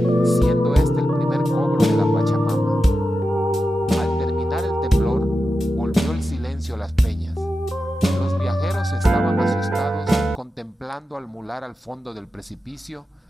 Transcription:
Already playing: tine electric piano B2, tonewheel organ F3 A3 B3
0.05 tonewheel organ C#5 D5
0.42 tonewheel organ B4, kick, closed hi-hat
0.74 tine electric piano C3, tonewheel organ D3 E3 A4 A#4, kick, closed hi-hat
1.09 tonewheel organ C#5 D5
1.45 closed hi-hat
1.50 tonewheel organ C5
1.79 tine electric piano A2, tonewheel organ A4, snare, closed hi-hat
2.14 tonewheel organ C#5
2.19 tonewheel organ D5
2.49 tonewheel organ D3 E3 C4, closed hi-hat
2.54 tonewheel organ C5
2.84 tine electric piano G2, kick, closed hi-hat
2.88 tonewheel organ A4
3.22 tonewheel organ G4
3.54 closed hi-hat
3.88 tine electric piano E2, snare, closed hi-hat
4.58 closed hi-hat
4.91 tine electric piano C#2, tonewheel organ E3 G3 A#3, kick, closed hi-hat
5.61 closed hi-hat
5.94 tine electric piano D#2, snare, closed hi-hat
6.64 closed hi-hat
6.98 tine electric piano E2, kick, closed hi-hat
7.37 tonewheel organ G4
7.67 tonewheel organ C5, closed hi-hat
8.01 tine electric piano F#2, tonewheel organ C#5, snare, closed hi-hat
8.40 tonewheel organ D5
8.70 tonewheel organ G5, closed hi-hat
9.04 tine electric piano G2, tonewheel organ F3 A3 B3 F#5, upright piano A4 B4 F5, kick, closed hi-hat
9.09 tonewheel organ G5
9.37 upright piano A4 B4 F5
9.72 upright piano A4 B4 F5, closed hi-hat
10.07 tine electric piano D2, upright piano A4 B4 F5, closed hi-hat
10.12 snare

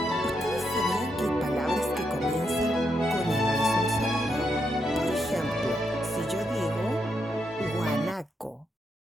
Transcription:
Already playing: viola section G#3 E4, violin section G#4 E5 B5
0.10 double bass section F#1, cello section F#2, viola section F#3 C#4, violin section A4 C#5 A5
0.36 viola section A3, violin section F#4 A4 G#5
0.63 viola section F#3 C#4, violin section A4 C#5 B5
0.88 viola section A3, violin section F#4 A4 A5
1.14 double bass section D2, cello section D2, violin section D4 B4, viola section D4 F#4
1.40 viola section B3 D4, violin section F#4 D5
1.66 violin section D4 B4 A5, viola section D4 F#4
1.93 viola section B3 D4, violin section F#4 D5 G#5
2.19 double bass section E1, cello section E2, viola section G#3 E4, violin section B4 F#5
2.46 viola section B3 G#4, violin section G#4 E5
2.72 viola section G#3 E4, violin section B4 G#5
2.97 viola section B3 G#4, violin section G#4 E5 F#5
3.23 double bass section A1, cello section A2, viola section A3 E4, violin section C#4 A4 A5
3.49 viola section C#4, violin section E4 C#5
3.76 viola section A3 E4, violin section C#4 A4
4.03 viola section C#4, violin section E4 C#5 G#5
4.28 cello section D2, double bass section D2, viola section F#3 D4, violin section D4 B4 F#5
4.56 viola section B3, violin section F#4 D5
4.82 double bass section E1, cello section E2, viola section G#3 D4, violin section E4 B4 E5
5.08 viola section B3 E4, violin section G#4 D5
5.36 double bass section A1, cello section A2, viola section E3 C#4, violin section E4 C#5 D5
5.65 viola section A3 E4, violin section A4 E5
5.93 viola section E3 C#4, violin section E4 C#5
6.02 violin section B4
6.08 violin section C#5
6.21 viola section A3 E4, violin section A4 E5
6.49 viola section E3 C#4, violin section E4 C#5
6.75 viola section A3 E4, violin section A4 E5
7.04 viola section E3 C#4, violin section E4 C#5
7.32 viola section A3 E4, violin section A4 E5
7.58 double bass section A1, cello section A2, viola section C#4, violin section E5 C#6
7.86 violin section D5

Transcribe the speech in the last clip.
¿Ustedes sabían que hay palabras que comienzan con el mismo sonido? Por ejemplo, si yo digo guanaco,